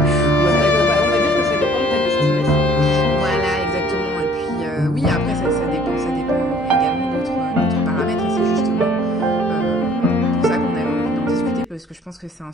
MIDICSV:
0, 0, Header, 1, 4, 480
1, 0, Start_track
1, 0, Key_signature, -2, "major"
1, 0, Tempo, 845070
1, 1409, Time_signature, 3, 2, 24, 8
1, 4298, Tempo, 825309
1, 6669, End_track
2, 0, Start_track
2, 0, Title_t, "Upright piano"
2, 0, Program_c, 0, 0
2, 0, Note_on_c, 0, 38, 59
2, 91, Control_c, 0, 64, 127
2, 132, Note_on_c, 0, 50, 41
2, 287, Note_on_c, 0, 58, 41
2, 385, Note_off_c, 0, 50, 0
2, 454, Note_on_c, 0, 65, 42
2, 542, Note_off_c, 0, 58, 0
2, 611, Note_on_c, 0, 70, 40
2, 705, Note_off_c, 0, 65, 0
2, 766, Note_on_c, 0, 65, 34
2, 864, Note_off_c, 0, 70, 0
2, 920, Note_on_c, 0, 70, 35
2, 1022, Note_off_c, 0, 65, 0
2, 1082, Note_on_c, 0, 58, 32
2, 1180, Note_off_c, 0, 70, 0
2, 1244, Note_on_c, 0, 50, 33
2, 1342, Note_off_c, 0, 58, 0
2, 1382, Note_off_c, 0, 38, 0
2, 1404, Note_on_c, 0, 38, 49
2, 1407, Note_off_c, 0, 50, 0
2, 1419, Control_c, 0, 64, 0
2, 1512, Control_c, 0, 64, 127
2, 1571, Note_on_c, 0, 50, 35
2, 1726, Note_on_c, 0, 58, 32
2, 1828, Note_off_c, 0, 50, 0
2, 1897, Note_on_c, 0, 67, 37
2, 1987, Note_off_c, 0, 58, 0
2, 2054, Note_on_c, 0, 70, 32
2, 2154, Note_off_c, 0, 67, 0
2, 2215, Note_on_c, 0, 67, 32
2, 2314, Note_off_c, 0, 70, 0
2, 2385, Note_on_c, 0, 70, 33
2, 2476, Note_off_c, 0, 67, 0
2, 2545, Note_on_c, 0, 58, 29
2, 2641, Note_off_c, 0, 70, 0
2, 2705, Note_on_c, 0, 50, 28
2, 2801, Note_off_c, 0, 58, 0
2, 2837, Note_off_c, 0, 38, 0
2, 2864, Note_off_c, 0, 50, 0
2, 2864, Note_on_c, 0, 34, 46
2, 2873, Control_c, 0, 64, 0
2, 2983, Control_c, 0, 64, 127
2, 3094, Note_on_c, 0, 62, 37
2, 3096, Note_on_c, 0, 70, 56
2, 3332, Note_on_c, 0, 65, 36
2, 3478, Note_off_c, 0, 62, 0
2, 3553, Note_off_c, 0, 70, 0
2, 3569, Note_on_c, 0, 72, 51
2, 3575, Note_on_c, 0, 74, 35
2, 3720, Note_off_c, 0, 65, 0
2, 3798, Note_off_c, 0, 72, 0
2, 3807, Note_on_c, 0, 79, 71
2, 3821, Note_on_c, 0, 77, 37
2, 3962, Note_off_c, 0, 74, 0
2, 4050, Note_on_c, 0, 72, 38
2, 4202, Note_off_c, 0, 77, 0
2, 4268, Note_off_c, 0, 79, 0
2, 4274, Note_off_c, 0, 34, 0
2, 4292, Note_off_c, 0, 72, 0
2, 4295, Note_on_c, 0, 41, 45
2, 4296, Note_on_c, 0, 77, 55
2, 4307, Control_c, 0, 64, 0
2, 4385, Control_c, 0, 64, 127
2, 4538, Note_on_c, 0, 57, 35
2, 4782, Note_on_c, 0, 67, 36
2, 4924, Note_off_c, 0, 57, 0
2, 4996, Note_off_c, 0, 77, 0
2, 5016, Note_on_c, 0, 69, 35
2, 5019, Note_on_c, 0, 74, 61
2, 5164, Note_off_c, 0, 67, 0
2, 5241, Note_off_c, 0, 74, 0
2, 5261, Note_on_c, 0, 79, 36
2, 5262, Note_on_c, 0, 72, 47
2, 5399, Note_off_c, 0, 69, 0
2, 5487, Note_off_c, 0, 72, 0
2, 5496, Note_on_c, 0, 72, 38
2, 5641, Note_off_c, 0, 79, 0
2, 5711, Note_off_c, 0, 41, 0
2, 5734, Note_on_c, 0, 41, 51
2, 5735, Note_off_c, 0, 72, 0
2, 5746, Control_c, 0, 64, 0
2, 5827, Control_c, 0, 64, 127
2, 5969, Note_on_c, 0, 69, 64
2, 5975, Note_on_c, 0, 58, 36
2, 6210, Note_on_c, 0, 62, 39
2, 6358, Note_off_c, 0, 58, 0
2, 6429, Note_off_c, 0, 69, 0
2, 6450, Note_on_c, 0, 70, 50
2, 6599, Note_off_c, 0, 62, 0
2, 6669, Note_off_c, 0, 41, 0
2, 6669, Note_off_c, 0, 70, 0
2, 6669, End_track
3, 0, Start_track
3, 0, Title_t, "Cello"
3, 0, Program_c, 1, 42
3, 0, Note_on_c, 1, 65, 63
3, 443, Note_off_c, 1, 65, 0
3, 446, Note_on_c, 1, 65, 60
3, 929, Note_on_c, 1, 67, 54
3, 938, Note_off_c, 1, 65, 0
3, 1166, Note_on_c, 1, 65, 46
3, 1175, Note_off_c, 1, 67, 0
3, 1401, Note_off_c, 1, 65, 0
3, 1404, Note_on_c, 1, 67, 55
3, 2597, Note_off_c, 1, 67, 0
3, 2858, Note_on_c, 1, 60, 49
3, 4271, Note_off_c, 1, 60, 0
3, 4303, Note_on_c, 1, 57, 46
3, 5715, Note_off_c, 1, 57, 0
3, 5730, Note_on_c, 1, 58, 50
3, 6669, Note_off_c, 1, 58, 0
3, 6669, End_track
4, 0, Start_track
4, 0, Title_t, "Violin"
4, 0, Program_c, 2, 40
4, 0, Note_on_c, 2, 74, 75
4, 920, Note_on_c, 2, 72, 61
4, 929, Note_off_c, 2, 74, 0
4, 1394, Note_off_c, 2, 72, 0
4, 1398, Note_on_c, 2, 72, 61
4, 1886, Note_on_c, 2, 70, 49
4, 1894, Note_off_c, 2, 72, 0
4, 2619, Note_off_c, 2, 70, 0
4, 2860, Note_on_c, 2, 58, 44
4, 2986, Note_on_c, 2, 60, 38
4, 2994, Note_off_c, 2, 58, 0
4, 3096, Note_on_c, 2, 62, 41
4, 3104, Note_off_c, 2, 60, 0
4, 3224, Note_on_c, 2, 60, 40
4, 3232, Note_off_c, 2, 62, 0
4, 3331, Note_on_c, 2, 58, 45
4, 3339, Note_off_c, 2, 60, 0
4, 3453, Note_on_c, 2, 60, 41
4, 3462, Note_off_c, 2, 58, 0
4, 3570, Note_on_c, 2, 62, 37
4, 3578, Note_off_c, 2, 60, 0
4, 3701, Note_on_c, 2, 60, 38
4, 3709, Note_off_c, 2, 62, 0
4, 3816, Note_on_c, 2, 58, 42
4, 3825, Note_off_c, 2, 60, 0
4, 3941, Note_on_c, 2, 60, 42
4, 3950, Note_off_c, 2, 58, 0
4, 4057, Note_on_c, 2, 62, 39
4, 4065, Note_off_c, 2, 60, 0
4, 4178, Note_on_c, 2, 60, 45
4, 4186, Note_off_c, 2, 62, 0
4, 4290, Note_off_c, 2, 60, 0
4, 4293, Note_on_c, 2, 57, 44
4, 4411, Note_on_c, 2, 60, 40
4, 4420, Note_off_c, 2, 57, 0
4, 4533, Note_on_c, 2, 65, 41
4, 4542, Note_off_c, 2, 60, 0
4, 4659, Note_on_c, 2, 67, 43
4, 4667, Note_off_c, 2, 65, 0
4, 4766, Note_on_c, 2, 65, 47
4, 4775, Note_off_c, 2, 67, 0
4, 4886, Note_on_c, 2, 60, 42
4, 4895, Note_off_c, 2, 65, 0
4, 5002, Note_on_c, 2, 57, 38
4, 5010, Note_off_c, 2, 60, 0
4, 5121, Note_on_c, 2, 60, 38
4, 5130, Note_off_c, 2, 57, 0
4, 5248, Note_on_c, 2, 65, 39
4, 5257, Note_off_c, 2, 60, 0
4, 5363, Note_on_c, 2, 67, 41
4, 5372, Note_off_c, 2, 65, 0
4, 5481, Note_on_c, 2, 65, 39
4, 5489, Note_off_c, 2, 67, 0
4, 5609, Note_on_c, 2, 60, 44
4, 5617, Note_off_c, 2, 65, 0
4, 5726, Note_off_c, 2, 60, 0
4, 5730, Note_on_c, 2, 58, 47
4, 5846, Note_on_c, 2, 60, 42
4, 5855, Note_off_c, 2, 58, 0
4, 5961, Note_on_c, 2, 62, 44
4, 5970, Note_off_c, 2, 60, 0
4, 6081, Note_on_c, 2, 60, 44
4, 6090, Note_off_c, 2, 62, 0
4, 6202, Note_on_c, 2, 58, 49
4, 6211, Note_off_c, 2, 60, 0
4, 6325, Note_on_c, 2, 60, 42
4, 6334, Note_off_c, 2, 58, 0
4, 6448, Note_on_c, 2, 62, 42
4, 6456, Note_off_c, 2, 60, 0
4, 6563, Note_on_c, 2, 60, 41
4, 6572, Note_off_c, 2, 62, 0
4, 6669, Note_off_c, 2, 60, 0
4, 6669, End_track
0, 0, End_of_file